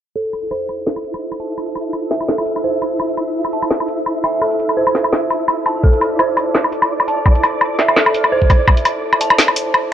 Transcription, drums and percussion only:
0.25 closed hi-hat soft
0.33 closed hi-hat soft
0.33 low woodblock soft
0.36 closed hi-hat soft
0.38 closed hi-hat soft
0.41 closed hi-hat soft
0.43 closed hi-hat soft
0.45 closed hi-hat medium
0.47 closed hi-hat medium
0.49 closed hi-hat medium
0.49 low woodblock medium
0.69 closed hi-hat medium
0.69 low woodblock soft
0.87 snare loud
0.96 low woodblock soft
1.04 closed hi-hat medium
1.14 low woodblock medium
1.32 low woodblock soft
1.40 closed hi-hat medium
1.58 low woodblock soft
1.67 closed hi-hat soft
1.75 closed hi-hat medium
1.75 low woodblock medium
1.93 low woodblock soft
2.11 snare medium
2.11 closed hi-hat medium
2.21 low woodblock soft
2.29 snare loud
2.38 low woodblock medium
2.46 closed hi-hat medium
2.56 low woodblock soft
2.82 closed hi-hat medium
2.82 low woodblock soft
3.00 low woodblock medium
3.09 closed hi-hat soft
3.17 closed hi-hat medium
3.17 low woodblock soft
3.45 low woodblock soft
3.53 closed hi-hat medium
3.62 low woodblock medium
3.71 snare loud
3.80 low woodblock soft
3.88 closed hi-hat medium
4.06 low woodblock soft
4.24 closed hi-hat medium
4.24 low woodblock medium
4.42 low woodblock soft
4.51 closed hi-hat soft
4.59 closed hi-hat medium
4.69 low woodblock soft
4.87 low woodblock medium
4.95 snare medium
4.95 closed hi-hat medium
5.04 low woodblock soft
5.13 snare loud
5.30 closed hi-hat medium
5.30 low woodblock soft
5.48 low woodblock medium
5.66 closed hi-hat medium
5.66 low woodblock soft
5.84 kick loud
5.93 closed hi-hat soft
6.01 closed hi-hat medium
6.01 low woodblock soft
6.19 low woodblock medium
6.37 closed hi-hat medium
6.37 low woodblock soft
6.55 snare loud
6.64 low woodblock soft
6.72 closed hi-hat medium
6.82 low woodblock medium
7.00 low woodblock soft
7.08 closed hi-hat medium
7.26 kick loud
7.26 low woodblock soft
7.35 closed hi-hat soft
7.43 closed hi-hat medium
7.43 low woodblock medium
7.61 low woodblock soft
7.79 snare medium
7.79 closed hi-hat medium
7.88 low woodblock medium
7.96 snare loud
8.06 low woodblock medium
8.14 closed hi-hat medium
8.24 low woodblock soft
8.42 kick medium
8.50 kick loud
8.50 closed hi-hat medium
8.50 low woodblock soft
8.68 kick loud
8.68 low woodblock medium
8.77 closed hi-hat soft
8.85 closed hi-hat medium
8.85 low woodblock soft
9.13 low woodblock medium
9.21 closed hi-hat medium
9.30 low woodblock medium
9.38 snare loud
9.48 low woodblock soft
9.56 closed hi-hat medium
9.74 low woodblock medium

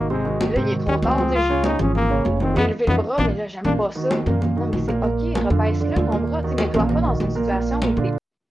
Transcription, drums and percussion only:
0.10 high conga soft
0.25 high conga soft
0.41 high conga medium
0.57 high conga soft
0.72 high conga soft
0.88 high conga soft
1.02 high conga medium
1.18 high conga medium
1.34 high conga soft
1.50 high conga soft
1.64 high conga medium
1.79 high conga soft
1.79 low conga medium
1.95 high conga soft
1.95 low conga medium
2.10 high conga soft
2.25 high conga medium
2.40 high conga medium
2.56 low conga medium
2.87 low conga loud
3.18 low conga loud
3.65 low conga medium
3.80 high conga soft
3.96 high conga soft
4.11 high conga loud
4.27 high conga soft
4.27 low conga medium
4.42 high conga soft
4.42 low conga medium
4.58 high conga soft
4.73 high conga medium
4.89 high conga medium
5.04 high conga soft
5.20 high conga soft
5.35 high conga medium
5.51 high conga soft
5.66 high conga soft
5.81 high conga soft
5.96 high conga medium
6.12 high conga medium
6.27 high conga soft
6.43 high conga soft
6.58 high conga loud
6.74 high conga soft
6.74 low conga medium
6.89 high conga soft
6.89 low conga medium
7.05 high conga soft
7.20 high conga medium
7.52 high conga soft
7.67 high conga soft
7.82 high conga medium
7.98 high conga soft
8.13 high conga soft

